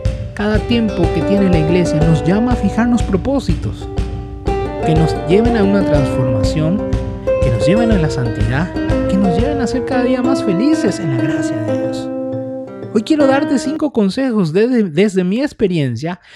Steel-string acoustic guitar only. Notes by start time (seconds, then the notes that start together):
Already playing: G3
0.06 C3
0.55 C3 G4
0.72 D4
0.88 G3 C4
1.02 C3 G4
1.21 D4
1.37 C4
1.53 C3 G4
1.69 D4
1.85 G3 D4
2.00 G2 D3 B3
2.49 G2
2.99 G2
3.49 G2
3.81 G4
3.97 G2
4.46 G2 G4
4.65 D4
4.80 D3 A#3
4.95 G2 G4
5.15 D4
5.30 A#3
5.45 G2 G4
5.63 D4
5.81 D4
5.94 C3 G3 C4
6.43 C3
6.79 G3
6.93 C3
7.27 C5
7.41 C3
7.61 C5
7.76 E4 A#4
7.91 C3
8.25 D#4
8.39 C3
8.74 G3 D#4
8.88 C3 C4
9.24 A#3
9.37 C3
9.72 E3
9.87 C3
9.92 C4
10.24 E4
10.37 C3
10.73 D#4
10.86 C3 E4
11.19 D#4
11.36 C3
11.68 C4
11.84 C3
12.32 C3
12.67 G3
12.82 C3
13.20 D#4
13.31 C3
13.65 G3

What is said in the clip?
Cada tiempo que tiene la iglesia nos llama a fijarnos propósitos que nos lleven a una transformación, que nos lleven a la santidad, que nos lleven a ser cada día más felices en la gracia de Dios. Hoy quiero darte cinco consejos desde, desde, mi experiencia